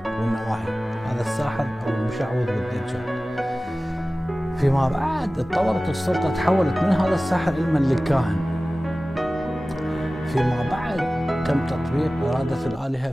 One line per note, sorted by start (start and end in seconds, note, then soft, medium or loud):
0.04 1.87 A2 medium
0.04 0.33 A3 medium
0.04 0.92 E4 soft
0.04 0.67 C#5 medium
0.35 0.63 A3 soft
0.65 0.94 A3 soft
0.65 1.28 B4 medium
0.95 1.24 A3 soft
1.25 1.53 A3 soft
1.25 1.86 C#5 medium
1.55 1.85 A3 medium
1.85 3.69 B2 medium
1.85 2.13 B3 medium
1.85 3.46 D#4 medium
1.85 2.73 F#4 soft
1.85 2.49 C#5 medium
2.15 2.44 B3 soft
2.46 2.75 B3 medium
2.46 3.09 B4 medium
2.76 3.04 B3 soft
3.05 3.35 B3 soft
3.05 3.38 C#5 medium
3.36 3.66 B3 soft
3.36 4.87 B4 medium
3.36 4.86 F#5 medium
3.67 5.48 E2 medium
3.67 5.47 E3 medium
3.98 4.58 E4 soft
4.28 5.78 F#4 soft
4.28 4.88 G#4 medium
4.59 5.19 E4 soft
4.90 5.49 G#4 soft
5.20 5.50 E4 soft
5.50 7.35 F#2 medium
5.50 9.11 C#3 medium
5.50 6.10 F#3 medium
5.50 7.32 A3 medium
5.50 7.32 F#4 medium
5.50 6.13 F#5 loud
5.54 6.10 A4 medium
5.81 6.99 C#4 soft
6.12 7.30 F#3 medium
6.12 7.60 E4 medium
6.12 6.42 A4 medium
6.12 6.45 F#5 loud
6.45 6.73 G#4 medium
6.45 6.75 E5 medium
6.76 7.04 F#4 medium
6.76 7.06 D#5 medium
7.03 7.32 C#4 soft
7.07 7.62 E4 medium
7.07 7.62 C#5 medium
7.33 9.17 E2 medium
7.33 7.92 E3 medium
7.33 9.13 E3 medium
7.33 12.76 G#3 medium
7.64 8.81 C#4 soft
7.94 9.11 E3 medium
7.94 9.42 D#4 soft
8.84 9.14 C#4 medium
9.15 10.99 D#2 medium
9.15 12.76 B2 medium
9.15 9.74 D#3 medium
9.15 10.96 F#4 medium
9.15 10.34 F#4 medium
9.15 10.41 D#5 medium
9.45 10.63 B3 soft
9.76 10.94 D#3 medium
10.37 10.95 B4 medium
10.37 11.00 G#5 loud
10.67 10.97 B3 medium
10.97 12.76 E2 medium
10.97 11.56 E3 medium
10.97 12.76 E4 medium
10.97 11.28 B4 medium
10.97 11.29 F#5 loud
11.28 12.47 B3 medium
11.28 12.19 G#4 soft
11.28 12.48 G#4 medium
11.28 12.47 E5 medium
11.58 12.76 E3 medium
12.21 12.76 G#4 medium
12.50 12.76 B3 soft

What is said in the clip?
والنواهي هذا الساحر أو المشعوذ والدجال. فيما بعد اتطورت السلطة تحولت من هذا الساحر علما للكاهن. فيما بعد تم تطبيق إرادة الآلهة